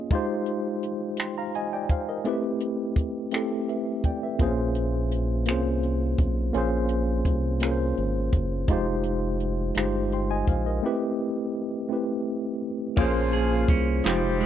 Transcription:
Already playing: tine electric piano A#3 C#4 F4 G#4 D#5
0.11 tine electric piano G#3 D#4 F4 G4, kick, closed hi-hat
0.15 tine electric piano C5
0.46 closed hi-hat
0.83 closed hi-hat
1.17 tine electric piano G5 C6, finger snap, closed hi-hat
1.38 tine electric piano F5 A#5
1.55 tine electric piano D#5 G#5, closed hi-hat
1.73 tine electric piano D5 G5
1.89 tine electric piano C5 F5, kick, closed hi-hat
2.09 tine electric piano A#4 D#5
2.24 tine electric piano A3 C4 E4 G4 B4, closed hi-hat
2.60 closed hi-hat
2.96 kick, closed hi-hat
3.31 tine electric piano A3 C4 E4 G4, finger snap, closed hi-hat
3.36 tine electric piano A4
3.69 tine electric piano B4 E5, closed hi-hat
4.04 tine electric piano D5 G5, kick, closed hi-hat
4.23 tine electric piano B4 E5
4.39 analog synth bass A#1, tine electric piano A#3 C4 F4 G#4 C5, kick, closed hi-hat
4.46 tine electric piano C#4
4.75 closed hi-hat
5.11 closed hi-hat
5.46 analog synth bass C2, tine electric piano A#3 C4 F4, finger snap, closed hi-hat
5.50 tine electric piano G#4 C5
5.54 tine electric piano C#4
5.83 closed hi-hat
6.18 analog synth bass B1, kick, closed hi-hat
6.53 analog synth bass A#1, tine electric piano A#3 C#4 F4 G#4, closed hi-hat
6.58 tine electric piano C5
6.88 closed hi-hat
7.25 analog synth bass C2, kick, closed hi-hat
7.60 tine electric piano A#3 C#4 F4 G#4, finger snap, closed hi-hat
7.65 tine electric piano A#4
7.71 tine electric piano C5
7.97 analog synth bass G#1, closed hi-hat
8.33 analog synth bass F#1, kick, closed hi-hat
8.68 analog synth bass F1, tine electric piano G#3 D#4 F4 G4, kick, closed hi-hat
8.73 tine electric piano C5
9.03 closed hi-hat
9.40 closed hi-hat
9.75 analog synth bass G1, tine electric piano G#3 D#4 F4 G4, finger snap, closed hi-hat
9.79 tine electric piano C5
10.12 tine electric piano G5 C6, closed hi-hat
10.31 tine electric piano D#5 G#5
10.47 analog synth bass A#1, tine electric piano C5 F5, kick, closed hi-hat
10.66 tine electric piano A#4 D#5
10.83 tine electric piano A3 C4 E4 G4 B4
11.89 tine electric piano A3 C4 E4 G4
11.93 tine electric piano B4
12.97 analog synth bass A#1, horn section F3 C#4 F4, tine electric piano A#3 C#4 F4 G#4 C5, clean electric guitar A#3, kick, crash
13.32 clean electric guitar G#4, closed hi-hat
13.68 analog synth bass C2, clean electric guitar C#4, kick, closed hi-hat
14.03 analog synth bass F1, clean electric guitar F3, horn section G3 C4 D#4 G4, tine electric piano G#3 D#4 F4 G4 C5, clap, closed hi-hat
14.41 clean electric guitar G#3, closed hi-hat

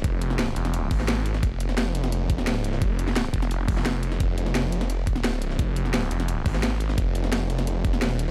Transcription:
0.04 detuned saw bass F1, kick, closed hi-hat
0.22 closed hi-hat
0.30 snare
0.39 snare, closed hi-hat
0.48 closed hi-hat
0.56 detuned saw bass F1, closed hi-hat
0.65 snare, closed hi-hat
0.74 closed hi-hat
0.91 detuned saw bass G#1, kick, closed hi-hat, open hi-hat
1.00 snare
1.08 snare, closed hi-hat
1.26 closed hi-hat
1.34 snare
1.43 detuned saw bass F1, kick, closed hi-hat
1.60 closed hi-hat
1.69 snare
1.78 snare, closed hi-hat
1.95 closed hi-hat
2.04 snare, closed hi-hat
2.12 closed hi-hat
2.30 kick, closed hi-hat
2.38 detuned saw bass D#1, snare
2.47 snare, closed hi-hat
2.56 closed hi-hat
2.64 detuned saw bass C#1, closed hi-hat
2.73 snare
2.82 detuned saw bass F1, kick, closed hi-hat
2.99 closed hi-hat
3.08 snare
3.16 snare, closed hi-hat
3.25 closed hi-hat
3.34 detuned saw bass F1, kick, closed hi-hat
3.42 snare, closed hi-hat
3.51 closed hi-hat
3.68 kick, closed hi-hat, open hi-hat
3.77 snare
3.86 snare, closed hi-hat
4.03 closed hi-hat
4.12 snare
4.20 detuned saw bass F1, kick, closed hi-hat
4.38 closed hi-hat
4.46 snare
4.55 snare, closed hi-hat
4.72 closed hi-hat
4.81 snare, closed hi-hat
4.90 closed hi-hat
5.07 kick, closed hi-hat
5.16 detuned saw bass D#1, snare
5.24 snare, closed hi-hat
5.33 closed hi-hat
5.41 detuned saw bass C#1, closed hi-hat
5.51 snare
5.59 detuned saw bass F1, kick, closed hi-hat
5.76 closed hi-hat
5.85 snare
5.94 snare, closed hi-hat
6.02 closed hi-hat
6.11 detuned saw bass F1, closed hi-hat
6.20 snare, closed hi-hat
6.28 closed hi-hat
6.46 detuned saw bass G#1, kick, closed hi-hat, open hi-hat
6.54 snare
6.63 snare, closed hi-hat
6.80 closed hi-hat
6.89 snare
6.98 detuned saw bass F1, kick, closed hi-hat
7.15 closed hi-hat
7.24 snare
7.33 snare, closed hi-hat
7.50 closed hi-hat
7.59 snare, closed hi-hat
7.67 closed hi-hat
7.85 kick, closed hi-hat
7.93 detuned saw bass E1, snare
8.02 snare, closed hi-hat
8.11 closed hi-hat
8.19 detuned saw bass D#1, closed hi-hat

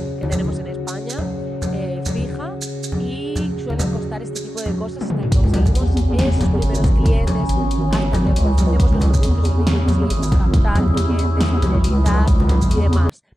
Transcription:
Already playing: synth drone C#3 F#4
0.23 high conga
0.32 low conga, shaker
0.45 high conga
0.88 shaker
1.10 shaker
1.18 low conga
1.62 low conga, shaker
2.06 low conga, shaker
2.18 high conga
2.62 shaker
2.83 shaker
2.92 low conga
3.36 low conga, shaker
3.70 high conga
3.79 low conga, shaker
3.92 high conga
4.36 shaker
4.57 shaker
4.66 low conga
5.01 high tom
5.10 mid tom
5.23 mid tom
5.32 wobble bass C#2, synth drone C#3 C#4, kick, closed hi-hat, sub drop
5.44 high conga
5.54 closed hi-hat, low conga
5.66 kick, high conga, shaker
5.75 wobble bass E2, closed hi-hat
5.97 closed hi-hat
6.19 snare, closed hi-hat
6.41 closed hi-hat, low conga
6.62 wobble bass G#1, closed hi-hat
6.75 shaker
6.84 kick, closed hi-hat, high conga, low conga
7.06 kick, closed hi-hat
7.27 closed hi-hat, low conga
7.40 high conga
7.49 wobble bass G#1, closed hi-hat
7.71 closed hi-hat
7.93 snare, closed hi-hat
8.13 closed hi-hat, low conga
8.27 kick
8.36 wobble bass C#2, closed hi-hat
8.58 closed hi-hat, low conga, shaker
8.80 wobble bass C#2, synth drone E4, kick, closed hi-hat
8.92 high conga
9.01 closed hi-hat, low conga
9.14 kick, high conga, shaker
9.23 wobble bass E2, closed hi-hat
9.45 closed hi-hat
9.67 snare, closed hi-hat
9.88 closed hi-hat, low conga
10.10 wobble bass G#1, closed hi-hat
10.23 shaker
10.31 kick, closed hi-hat, high conga, low conga
10.54 kick, closed hi-hat
10.75 wobble bass E2, closed hi-hat, low conga
10.88 high conga
10.97 closed hi-hat
11.19 closed hi-hat
11.41 snare, closed hi-hat
11.62 wobble bass C#2, closed hi-hat, low conga
11.75 kick
11.84 closed hi-hat
12.06 closed hi-hat, low conga, shaker
12.27 wobble bass C#2, synth drone C#4, kick, closed hi-hat
12.40 high conga
12.49 closed hi-hat, low conga
12.62 kick, high conga, shaker
12.71 wobble bass E2, closed hi-hat
12.93 closed hi-hat

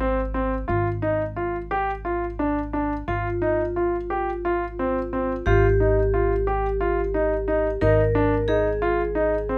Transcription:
Already playing: upright bass G#1
0.00 grand piano C4
0.34 grand piano C4
0.68 upright bass G#1, grand piano F4
1.02 grand piano D#4
1.36 grand piano F4
1.71 grand piano G4
2.05 grand piano F4
2.39 grand piano D4
2.73 grand piano D4
3.08 upright bass G#1, grand piano F4, vibraphone F4
3.42 grand piano D#4
3.76 grand piano F4
4.10 grand piano G4
4.45 grand piano F4
4.79 grand piano C4
5.13 grand piano C4
5.46 upright bass G#1, grand piano F4, vibraphone G4
5.80 grand piano D#4
6.14 grand piano F4
6.47 grand piano G4
6.81 grand piano F4
7.14 grand piano D#4
7.48 grand piano D#4
7.81 upright bass G#1, grand piano D#4, vibraphone A#4
8.15 grand piano D4
8.48 grand piano D#4, vibraphone G#4
8.82 grand piano F4
9.15 grand piano D#4
9.49 grand piano C4

